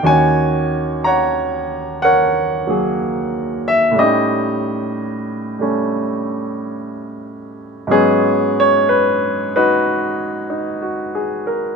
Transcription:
0.03 D#2 D#3 C#4 F#4 G#5
0.08 C#5
1.04 C#5 F#5 A#5
2.02 A#4 C#5 F#5
2.67 F#3 A#3 G#4
3.68 E5
3.91 A2 G3
3.99 C#4 D#4 G4 D#5
5.59 G3 A3 C#4
7.87 G#2 F#3 G#3 B3 C#4
7.91 G#4
8.60 C#5
8.89 B4
9.56 D#4 F#4 B4
10.50 D#4
10.82 F#4
11.15 G#4
11.47 A#4

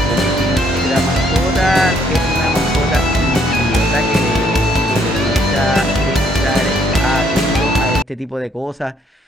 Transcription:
Already playing: G1 G2 D3 G3 B3 D4 D5
0.00 G2 D3
0.08 snare
0.17 G1 G2 D3 G3 D5, snare, crash
0.37 G1, crash
0.55 F1 F2 C3 F3 A3 C4 F4 C5, kick, crash
0.76 F5, crash
0.96 F1, snare, crash
1.07 snare
1.15 F1 F2 C3 F3 F5, kick, crash
1.36 F1, kick, crash
1.55 F1 F2 C3 F3, kick, crash
1.68 E5
1.75 F1 F2 C3 F3, snare, crash
1.95 F1, crash
2.15 E1 E2 B2 E3 G#3 B3 E4 G#5, kick, crash
2.35 E1, crash
2.54 E1 F#5, snare, crash
2.66 snare
2.74 E1 E2 B2 E3, kick, crash
2.94 E1 E5, kick, crash
3.14 E1 B2 E3 E5, kick, crash
3.18 E2
3.33 E1 E2 B2 E3 F#5, snare, crash
3.52 E1 G#5, crash
3.73 A1 A2 E3 A3 C#4 E4 A5, kick, crash
3.95 crash
4.14 A1, snare, crash
4.26 snare
4.34 A1 A2 E3 A3, kick, crash
4.54 A1 A5, kick, crash
4.74 A1 E3 A3, kick, crash
4.79 A2
4.87 snare
4.94 A1 A2 E3 A3, snare, crash
5.15 F#1 D5, crash
5.34 G1 G2 D3 G3 B3 D4, kick, crash
5.56 G1, crash
5.74 G1 E5, snare, crash
5.87 snare
5.96 G1 G2 D3 G3, kick, crash
6.16 G1 D5, kick, crash
6.35 G1 G2 D3 G3, kick, crash
6.46 snare
6.55 G1 G2 D3 G3 D5, snare, crash
6.75 G1, crash
6.94 A1 A2 E3 A3 C#4 E4 E5, kick, crash
7.15 E5, crash
7.35 A1, snare, crash
7.55 A1 A2 E3 A3 A5, kick, crash
7.75 A1, kick, crash
7.93 A1 A2 E3 A3, kick, crash

